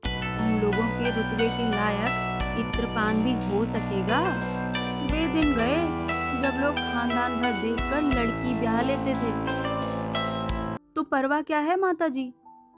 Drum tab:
HH |xxxxxxxx|xxxxxxxx|xxxxxxxx|xxxxxxxx|
BD |o------o|o------o|o------o|o------o|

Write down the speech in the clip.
उन लोगों के रुतबे के लायक इत्रपान भी हो सकेगा। वे दिन गए जब लोग खानदान भर देखकर लड़की ब्याह लेते थे। तो परवाह क्या है माता जी